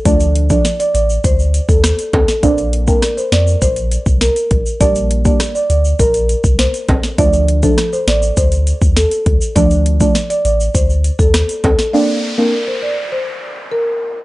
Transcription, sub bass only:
\new Staff \with { instrumentName = "Sub bass" } { \clef bass \time 4/4 \key d \phrygian \tempo 4 = 101 d,4 r8 a,,8 d,8. ees,8 r16 d,16 r16 | bes,,4 r8 f,8 bes,,8. c,8 r16 bes,,16 r16 | bes,,4 r8 d,8 bes,,8. c,8 r16 bes,,16 r16 | d,4 r8 a,,8 d,8. ees,8 r16 d,16 r16 |
d,4 r8 a,,8 d,8. ees,8 r16 d,16 r16 | r1 | }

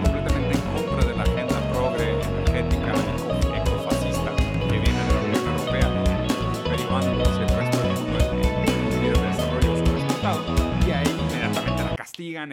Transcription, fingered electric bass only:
\new Staff \with { instrumentName = "Fingered electric bass" } { \clef bass \time 5/4 \key b \mixolydian \tempo 4 = 125 fis,,8. ais,,8 fis,,16 r16 cis,16 r16 ais,,8 r16 cis,8 fis,,16 r16 cis,8 fis,,8 | e,,8. gis,,8 e,,16 r16 b,,16 r16 gis,,8 r16 b,,8 e,,16 r16 gis,,8 b,,8 | b,,8. gis,16 r16 dis,16 r16 b,,8 fis,8 b,,16 r16 a,,16 r16 dis,16 r16 fis,8 b,,16 | fis,8. b,8 fis,16 r16 a,,16 r16 b,,16 r16 b,,16 b,,8 b,,8 fis,8 dis,8 |
e,8. cis16 r16 gis,16 r16 e,8 b,,8 e,16 r16 dis,16 r16 gis,16 r16 b,,8 a,,16 | }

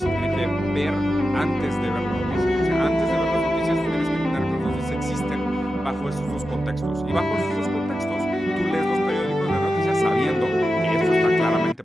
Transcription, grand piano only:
\new Staff \with { instrumentName = "Grand piano" } { \clef bass \time 3/4 \key g \major \tempo 4 = 78 \tuplet 3/2 { g,,8 f8 g8 d'8 g8 f8 g8 f8 d,8 } | \tuplet 3/2 { c,8 e8 a8 c'8 a8 e8 a8 e8 g,8 } | \tuplet 3/2 { d,8 d8 g8 b8 g8 d8 d,8 d8 <fis d'>8 } | \tuplet 3/2 { g,8 g8 b8 d'8 b8 g8 b8 g8 d8 } |
\tuplet 3/2 { g,8 e8 a8 c'8 a8 e8 a8 e8 g8 } | }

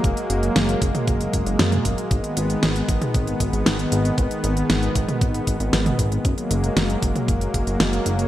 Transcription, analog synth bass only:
\new Staff \with { instrumentName = "Analog synth bass" } { \clef bass \time 4/4 \key gis \minor \tempo 4 = 116 fis,,16 r16 fis,,8 fis,,8 fis,,16 r16 fis,,8 fis,,16 fis,,16 fis,8 fis,,16 r16 | gis,,16 r16 gis,,8 gis,,8 gis,,16 r16 gis,,8 gis,,16 gis,,16 gis,,8 gis,,8 | gis,,16 r16 gis,,8 gis,,8 gis,,16 r16 gis,,8 gis,,16 gis,,16 gis,,8 gis,,8 | fis,,16 r16 fis,,8 fis,,8 fis,,16 r16 fis,,8 fis,,16 fis,,16 fis,,8 fis,,8 | }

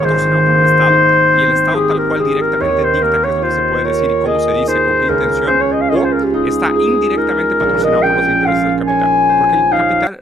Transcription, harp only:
\new Staff \with { instrumentName = "Harp" } { \time 6/8 \key c \phrygian \tempo 4. = 48 <aes,, bes c' ees'>8 bes8 ees'8 c'8 g'8 c'8 | ees,8 bes8 f'8 bes'8 aes'8 ees'8 | des,8 des'8 f'8 ees'8 aes'8 ees'8 | bes,,8 des'8 f'8 des''8 c''8 ees'8 | }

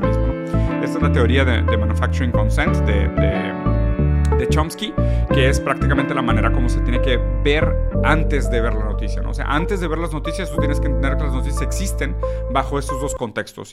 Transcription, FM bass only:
\new Staff \with { instrumentName = "FM bass" } { \clef bass \time 4/4 \key a \phrygian \tempo 4 = 91 a,,8 r16 a,,16 r8 e,2 a,,8 | d,8. d,16 r8 a,,8 d,8. d,16 r8 bes,,8 | c,8 r16 c,16 r8 g,,2 e,,8 | g,,1 |
a,,1 | }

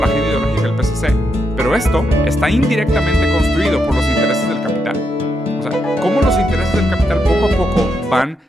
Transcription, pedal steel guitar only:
\new Staff \with { instrumentName = "Pedal steel guitar" } { \time 4/4 \key e \mixolydian \tempo 4 = 117 r2. <gis' cis''>16 <cis'' fis''>16 <b' e''>16 <gis' cis''>16~ | <gis' cis''>16 r2. r8. | r1 | r1 | }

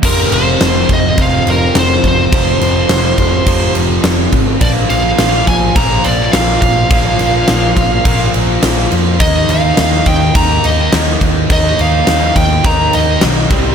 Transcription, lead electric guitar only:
\new Staff \with { instrumentName = "Lead electric guitar" } { \time 4/4 \key ees \major \tempo 4 = 105 bes'8 c''4 ees''8 f''8 bes'8 c''8 c''8~ | c''2~ c''8 r4. | d''8 f''4 aes''8 bes''8 d''8 f''8 f''8~ | f''2~ f''8 r4. |
ees''8 f''4 g''8 bes''8 ees''8 r4 | ees''8 f''4 g''8 bes''8 ees''8 r4 | }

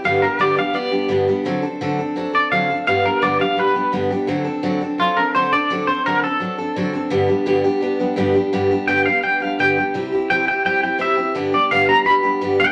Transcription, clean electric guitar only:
\new Staff \with { instrumentName = "Clean electric guitar" } { \time 4/4 \key g \major \tempo 4 = 170 f''8 bes'8 d''8 f''8 d''4 r4 | r2 r8 d''8 f''4 | f''8 bes'8 d''8 f''8 b'4 r4 | r2 f'8 bes'8 c''8 d''8~ |
d''8 c''8 bes'8 a'2~ a'8~ | a'8 r2. r8 | r4 g''8 f''8 g''8 f''8 g''4 | r4 g''8 g''8 g''8 g''8 e''4 |
r8 d''8 f''8 bes''8 b''4 r8 g''8 | }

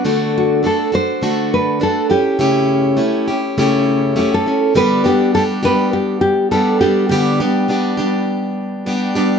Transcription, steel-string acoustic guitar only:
\new Staff \with { instrumentName = "Steel-string acoustic guitar" } { \time 4/4 \key g \major \tempo 4 = 102 <d a d' fis' a'>4 <a d' fis' a'>8 <d' fis' a'>8 <d a d' fis' a'>4 <a d' fis' a'>8 <cis' e' g'>8 | <cis a cis' e' g'>4 <a cis' e' g'>8 <cis' e' g'>8 <cis a cis' e' g'>4 <a cis' e' g'>8 <cis' e' g'>8 | <g, d g b d' g'>8 <g b d' g'>8 <g b d' g'>8 <g b d' g'>4. <g b d' g'>8 <g b d' g'>8 | <g, d g b d' g'>8 <g b d' g'>8 <g b d' g'>8 <g b d' g'>4. <g b d' g'>8 <g b d' g'>8 | }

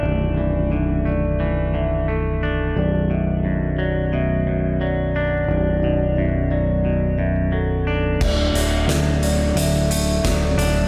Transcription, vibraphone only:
\new Staff \with { instrumentName = "Vibraphone" } { \time 4/4 \key d \major \tempo 4 = 88 d''8 d''8 e''8 d''4 e''8 a'4 | d''8 e''4 d''8 e''4 d''8 d''8~ | d''8 d''8 e''8 d''4 e''8 a'4 | d''8 e''4 d''8 e''4 d''8 d''8 | }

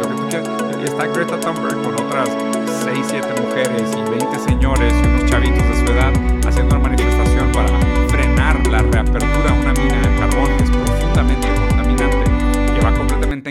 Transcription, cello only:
\new Staff \with { instrumentName = "Cello" } { \time 4/4 \key b \minor \tempo 4 = 108 r1 | r1 | r8 d'4 cis'8 d'8 cis'8 b8. r16 | r8 d'4 cis'8 d'8 d'8 cis'8. r16 |
r8 d'4 cis'8 d'8 cis'8 b8. r16 | r8 d'4 cis'8 d'4. b8 | }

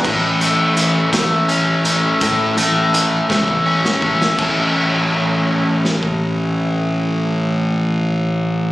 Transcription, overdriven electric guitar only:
\new Staff \with { instrumentName = "Overdriven electric guitar" } { \time 6/8 \key a \major \tempo 4. = 55 a,8 a8 e8 a8 cis'8 a8 | a,8 a8 e8 a8 cis'8 a8 | <a, a cis' e' a'>2.~ | <a, a cis' e' a'>2. | }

